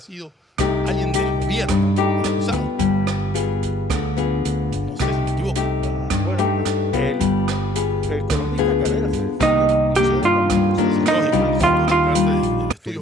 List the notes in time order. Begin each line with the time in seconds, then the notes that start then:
0.58 C2 C3 A3 D#4 G4, kick, cross-stick, closed hi-hat
0.86 closed hi-hat
1.14 A3 D#4 G4, closed hi-hat
1.41 kick, closed hi-hat
1.69 G2, kick, cross-stick, closed hi-hat
1.96 A3 D#4 G4, closed hi-hat
2.24 G2, cross-stick, closed hi-hat
2.52 D2 B3 F4, kick, closed hi-hat
2.78 G1 G3, kick, closed hi-hat
3.07 cross-stick, closed hi-hat
3.34 B3 F4 G#4, closed hi-hat
3.62 kick, closed hi-hat
3.90 D2 D3, kick, cross-stick, closed hi-hat
4.17 B3 F4 G#4, closed hi-hat
4.45 D2, closed hi-hat
4.72 G1, kick, closed hi-hat
4.99 C2 C3 A3 D#4 G4, kick, cross-stick, closed hi-hat
5.27 closed hi-hat
5.55 A3 D#4 G4, closed hi-hat
5.83 kick, closed hi-hat
6.10 G2, kick, cross-stick, closed hi-hat
6.38 A3 D#4 G4, closed hi-hat
6.65 G2, cross-stick, closed hi-hat
6.93 C2 B3 F4, kick, closed hi-hat
7.19 G1 G3, kick, closed hi-hat
7.48 cross-stick, closed hi-hat
7.75 B3 F4 G#4, closed hi-hat
8.03 kick, closed hi-hat
8.30 D2 D3, kick, cross-stick, closed hi-hat
8.58 B3 F4 G#4, closed hi-hat
8.85 D2, closed hi-hat
9.13 G2, kick, closed hi-hat
9.40 C2 C3 D#3 A#3 D#4, kick, cross-stick, closed hi-hat
9.69 closed hi-hat
9.95 D#3 A#3 D4 G4, closed hi-hat
10.23 G2 F4, closed hi-hat
10.50 G2, kick, cross-stick, closed hi-hat
10.78 G2 D#3 A#3 D4, closed hi-hat
11.06 D#4, cross-stick, closed hi-hat
11.32 C2 G3 D4 F4, closed hi-hat
11.60 D#2 D#3 F4, kick, closed hi-hat
11.88 F4, cross-stick, closed hi-hat
12.15 G3 D4 F4, closed hi-hat
12.43 A#1, closed hi-hat
12.70 A#2, kick